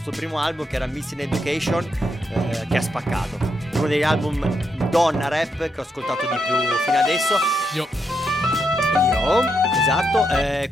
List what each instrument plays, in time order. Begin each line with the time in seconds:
1.32 frame drum
1.67 frame drum
2.02 frame drum
2.36 frame drum
2.71 frame drum
3.06 frame drum
3.41 frame drum
3.75 frame drum
4.10 frame drum
4.44 frame drum
4.63 frame drum
4.80 frame drum
4.98 frame drum
5.14 frame drum
6.02 hurdy-gurdy C5
6.20 hurdy-gurdy D5
6.32 hurdy-gurdy F#5
6.36 hurdy-gurdy E5
6.54 hurdy-gurdy E5
6.71 hurdy-gurdy D5
6.88 hurdy-gurdy F#5
7.05 hurdy-gurdy E5
7.42 hurdy-gurdy D5
8.09 hurdy-gurdy C5
8.27 hurdy-gurdy D5
8.44 hurdy-gurdy E5
8.60 hurdy-gurdy E5
8.79 hurdy-gurdy D5
8.95 hurdy-gurdy F#5
9.12 hurdy-gurdy E5
9.47 hurdy-gurdy F#5
9.64 hurdy-gurdy A5
9.99 hurdy-gurdy G5
10.17 hurdy-gurdy F#5
10.35 hurdy-gurdy E5